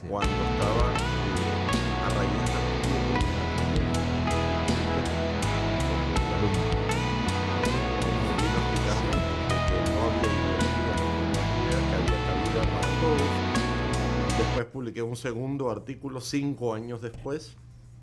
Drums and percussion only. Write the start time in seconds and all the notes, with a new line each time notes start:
0.24 kick, ride
0.62 ride
0.80 kick
0.99 ride
1.37 ride
1.73 snare, ride
2.10 ride
2.46 ride
2.84 ride
3.21 kick, ride
3.58 ride
3.76 kick
3.94 ride
4.31 ride
4.68 snare, ride
5.05 ride
5.42 ride
5.80 ride
6.16 kick, ride
6.54 ride
6.72 kick
6.91 ride
7.28 ride
7.65 snare, ride
8.02 ride
8.39 ride
8.76 ride
9.13 kick, ride
9.50 ride
9.68 kick
9.86 ride
10.24 ride
10.61 snare, ride
10.97 ride
11.34 ride
11.72 ride
12.08 kick, ride
12.46 ride
12.63 kick
12.83 ride
13.19 ride
13.55 snare, ride
13.93 ride
14.30 ride